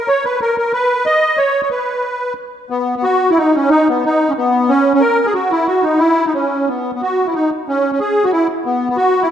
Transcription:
0.08 C#5
0.25 B4
0.41 A#4
0.58 A#4
0.73 B4
1.06 D#5
1.37 C#5
1.63 C#5
1.71 B4
2.70 B3
2.96 B3
3.04 F#4
3.30 E4
3.38 D#4
3.56 C#4
3.70 D#4
3.89 B3
4.05 D#4
4.29 C#4
4.38 B3
4.69 C#4
4.94 C#4
5.01 A#4
5.26 G#4
5.34 F#4
5.51 E4
5.67 F#4
5.83 D#4
5.99 E4
6.26 D#4
6.34 C#4
6.68 B3
6.95 B3
7.02 F#4
7.26 E4
7.35 D#4
7.68 C#4
7.92 C#4
8.00 G#4
8.24 F#4
8.32 E4
8.65 B3
8.90 B3
8.97 F#4
9.22 E4

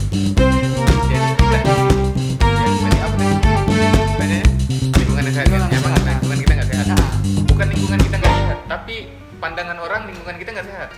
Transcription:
0.00 closed hi-hat
0.12 G2, open hi-hat, high conga
0.26 closed hi-hat, high conga
0.37 C2 C4 C5, kick, closed hi-hat, muted conga
0.52 closed hi-hat
0.62 C3, open hi-hat
0.75 C3 A#3 A#4, closed hi-hat
0.88 C2, kick, snare, clap, high conga
1.02 C2, closed hi-hat
1.13 C3 A3 A4, open hi-hat
1.27 closed hi-hat
1.37 C2 A#3 A#4, kick, closed hi-hat
1.51 A3 A4, closed hi-hat
1.64 C3 G3 G4, open hi-hat, muted conga, low conga
1.77 C3, closed hi-hat
1.89 C2, kick, snare, clap, high conga
2.04 closed hi-hat
2.15 C3, open hi-hat, high conga
2.29 closed hi-hat, high conga
2.40 G1 A#3 A#4, kick, closed hi-hat, muted conga
2.56 closed hi-hat
2.66 G2, open hi-hat, muted conga
2.79 G2 A3 A4, closed hi-hat
2.92 G1, kick, snare, clap, high conga
3.06 G1, closed hi-hat
3.17 G2 G3 G4, open hi-hat
3.31 closed hi-hat, low conga
3.42 G1 A3 A4, kick, closed hi-hat
3.55 G3 G4, closed hi-hat
3.67 G2 A3 A4, snare, open hi-hat, muted conga, low conga
3.81 G2, closed hi-hat
3.93 G1, kick, snare, clap, high conga
4.07 closed hi-hat
4.18 G2, open hi-hat, high conga
4.33 closed hi-hat, high conga
4.43 C2, kick, closed hi-hat, muted conga
4.59 closed hi-hat
4.69 C3, open hi-hat
4.82 C3, closed hi-hat
4.94 C2, kick, snare, clap, high conga
5.09 C2, closed hi-hat
5.21 C3, open hi-hat
5.33 closed hi-hat
5.46 C2, kick, closed hi-hat
5.59 closed hi-hat
5.71 C3, snare, open hi-hat, muted conga, low conga
5.84 C3, closed hi-hat
5.96 C2, kick, snare, clap, high conga
6.10 closed hi-hat
6.22 C3, open hi-hat, high conga
6.36 closed hi-hat, high conga
6.46 G1, kick, closed hi-hat, muted conga
6.62 closed hi-hat
6.73 G2, open hi-hat, muted conga
6.86 G2, closed hi-hat
6.97 G1, kick, snare, clap, high conga
7.12 G1, closed hi-hat
7.24 G2, open hi-hat
7.36 closed hi-hat, low conga
7.48 G1, kick, closed hi-hat
7.62 closed hi-hat
7.73 G2, open hi-hat, muted conga, low conga
7.88 G2, closed hi-hat
7.99 G1, kick, snare, clap, high conga
8.13 closed hi-hat
8.24 G1 F3 D4 A#4, kick, clap, crash, muted conga

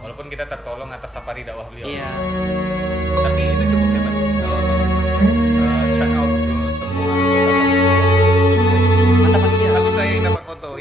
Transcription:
1.91 D#2 F#3 C#5
3.17 C#5 C#6
3.58 G#3
4.43 F#3
5.25 A#3
6.91 F#2 C#4 A4 C#6 D#6
8.58 B3 E6
9.42 A3

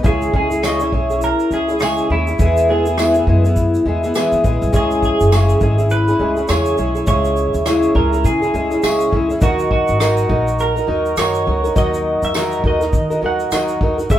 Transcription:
0.03 C#2 C#3 G#3 C#4 E4 G#4, kick, shaker
0.22 shaker
0.33 C#2 G#3 C#4 E4 G#4, kick
0.50 C#4 E4 G#4, shaker
0.63 C#3 G#3 C#4 E4 G#4 D#5, cross-stick, tambourine, shaker
0.80 C#4 E4 G#4 C#5, shaker
0.92 B1 G#3 C#4 E4 G#4, kick
1.10 C#4 E4 G#4, shaker
1.22 A#4, shaker
1.40 shaker
1.51 C#2 G#3 C#4 E4 G#4, shaker
1.69 C#4 E4 G#4, shaker
1.79 C#3 G#3 C#4 E4 G#4, cross-stick, tambourine, shaker
1.97 shaker
2.10 D#2 G#3 C#4 E4 G#4
2.27 C#4 E4 G#4, shaker
2.39 E2 E3 G#3 B3 E4 G#4, kick, shaker
2.57 shaker
2.69 G#3 B3 E4 G#4
2.86 B3 E4 G#4, shaker
2.98 E3 G#3 B3 E4 G#4, cross-stick, tambourine, shaker
3.15 B3 E4 G#4, shaker
3.27 F#2 G#3 B3 E4 G#4, kick
3.44 B3 E4 G#4, shaker
3.56 kick, shaker
3.74 shaker
3.86 E2 G#3 B3 E4 G#4
4.04 B3 E4 G#4, shaker
4.15 E3 G#3 B3 E4 G#4, cross-stick, tambourine, shaker
4.32 D#2, shaker
4.43 A#1 G#3 B3 E4 G#4, kick, shaker
4.62 B1, shaker
4.72 C#2 C#3 G#3 C#4 E4 G#4, kick, shaker
4.91 shaker
5.03 G#4, kick, shaker
5.20 F#1, shaker
5.31 C#3 G#3 C#4 E4 G#4, cross-stick, tambourine, shaker
5.49 shaker
5.61 G#1 G#3 C#4 E4 G#4, kick, shaker
5.78 C#4 E4 G#4, shaker
5.90 B4, shaker
6.08 C#4 E4 G#4, shaker
6.19 C#2 G#3 C#4 E4 G#4
6.37 C#4 E4 G#4, shaker
6.48 E2 C#3 G#3 C#4 E4 G#4 C#5, cross-stick, tambourine, shaker
6.65 shaker
6.77 B1 G#3 C#4 E4 G#4, shaker
6.95 C#4 E4 G#4, shaker
7.06 C#2 C#3 G#3 C#4 E4 G#4 C#5, kick, shaker
7.25 shaker
7.37 shaker
7.54 D#2, shaker
7.65 C#3 G#3 C#4 E4 G#4, cross-stick, tambourine, shaker
7.83 shaker
7.95 C#2 G#3 C#4 E4 G#4 A#4, kick
8.12 C#4 E4 G#4, shaker
8.24 C#3 G#4, kick, shaker
8.42 C#4 E4 G#4, shaker
8.54 C#2 G#3 C#4 E4 G#4, shaker
8.71 C#4 E4 G#4, shaker
8.82 C#2 C#3 G#3 C#4 E4 G#4, cross-stick, tambourine, shaker
9.00 shaker
9.12 C#2 G#3 C#4 E4 G#4, kick
9.29 C#4 E4 G#4, shaker
9.40 D#2 D#3 F#3 D#4 F#4 A#4, kick, shaker
9.59 shaker
9.71 F#4, kick
9.88 G#1, shaker
9.99 D#3 F#3 D#4 F#4 A#4, cross-stick, tambourine, shaker
10.17 shaker
10.29 A#1 F#3 D#4 F#4 A#4, kick
10.48 shaker
10.59 A#4, shaker
10.76 D#4 F#4 A#4, shaker
10.87 D#2 F#3 D#4 F#4 A#4
11.06 shaker
11.17 F#2 D#3 F#3 D#4 F#4 A#4 C#5, cross-stick, tambourine, shaker
11.34 shaker
11.46 C#2 F#3 D#4 F#4 A#4
11.64 D#4 F#4 A#4, shaker
11.75 D#2 D#3 F#3 D#4 F#4 A#4 D#5, kick, shaker
11.94 shaker
12.23 E2 E5, shaker
12.34 D#3 F#3 D#4 F#4 A#4, cross-stick, tambourine, shaker
12.52 shaker
12.64 D#2 F#3 D#4 F#4 A#4 D#5, kick
12.80 D#4 F#4 A#4, cross-stick, shaker
12.93 D#3, kick, shaker
13.10 D#4 F#4 A#4, shaker
13.22 D#2 F#3 D#4 F#4 A#4
13.26 F#5
13.40 shaker
13.51 D#2 D#3 F#3 D#4 F#4 A#4, cross-stick, tambourine, shaker
13.68 shaker
13.81 D#2 F#3 D#4 F#4 A#4, kick
13.98 D#4 F#4 A#4, shaker
14.10 C#2 C#3 G#3 C#4 E4 G#4 E5, kick, shaker

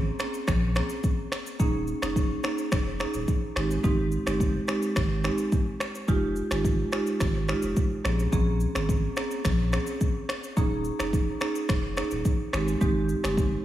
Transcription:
Already playing: G#1
0.19 A#3 C4 C#4 G#4, finger snap, cross-stick, shaker
0.34 shaker
0.48 A#1, finger snap, kick, cross-stick, shaker
0.75 A#3 C4 C#4 G#4, finger snap, cross-stick, shaker
0.89 shaker
1.04 kick, shaker
1.32 finger snap, cross-stick, shaker
1.47 shaker
1.59 D#1 A#3 C#4 D#4 G#4, kick, shaker
1.87 shaker
2.02 F1 A#3 C#4 D#4 G#4, finger snap, cross-stick, shaker
2.16 kick, shaker
2.44 A#3 C#4 D#4 G#4, finger snap, cross-stick, shaker
2.58 shaker
2.72 F1, finger snap, kick, cross-stick, shaker
3.00 A#3 C#4 D#4 G#4, finger snap, cross-stick, shaker
3.14 D#1, shaker
3.28 kick, shaker
3.56 G#1 G#3 C4 D#4 G4, finger snap, cross-stick, shaker
3.71 shaker
3.84 G#1 G#3 C4 D#4 G4, kick, shaker
4.12 shaker
4.26 G1 G#3 C4 D#4 G4, finger snap, cross-stick, shaker
4.40 kick, shaker
4.68 G#3 C4 D#4 G4, finger snap, cross-stick, shaker
4.82 shaker
4.96 G#1, finger snap, kick, cross-stick, shaker
5.24 G#3 C4 D#4 G4, finger snap, cross-stick, shaker
5.38 shaker
5.52 kick, shaker
5.80 finger snap, cross-stick, shaker
5.95 shaker
6.08 F1 G#3 D#4 F4 G4, kick, shaker
6.36 shaker
6.51 G#1 G#3 D#4 F4 G4, finger snap, cross-stick, shaker
6.65 kick, shaker
6.92 G#3 D#4 F4 G4, finger snap, cross-stick, shaker
7.07 shaker
7.20 G#1, finger snap, kick, cross-stick, shaker
7.48 G#3 D#4 F4 G4, finger snap, cross-stick, shaker
7.62 F1, shaker
7.76 kick, shaker
8.04 A#1 A#3 C4 C#4 G#4, finger snap, cross-stick, shaker
8.19 shaker
8.32 A#1 A#3 C4 C#4 G#4, kick, shaker
8.60 shaker
8.75 G#1 A#3 C4 C#4 G#4, finger snap, cross-stick, shaker
8.89 kick, shaker
9.16 A#3 C4 C#4 G#4, finger snap, cross-stick, shaker
9.31 shaker
9.45 A#1, finger snap, kick, cross-stick, shaker
9.72 A#3 C4 C#4 G#4, finger snap, cross-stick, shaker
9.87 shaker
10.01 kick, shaker
10.29 finger snap, cross-stick, shaker
10.44 shaker
10.57 D#1 A#3 C#4 D#4 G#4, kick, shaker
10.85 shaker
10.99 F1 A#3 C#4 D#4 G#4, finger snap, cross-stick, shaker
11.13 kick, shaker
11.41 A#3 C#4 D#4 G#4, finger snap, cross-stick, shaker
11.55 shaker
11.69 F1, finger snap, kick, cross-stick, shaker
11.97 A#3 C#4 D#4 G#4, finger snap, cross-stick, shaker
12.11 D#1, shaker
12.25 kick, shaker
12.53 G#1 G#3 C4 D#4 G4, finger snap, cross-stick, shaker
12.68 shaker
12.81 G#1 G#3 C4 D#4 G4, kick, shaker
13.09 shaker
13.23 G1 G#3 C4 D#4 G4, finger snap, cross-stick, shaker
13.37 kick, shaker

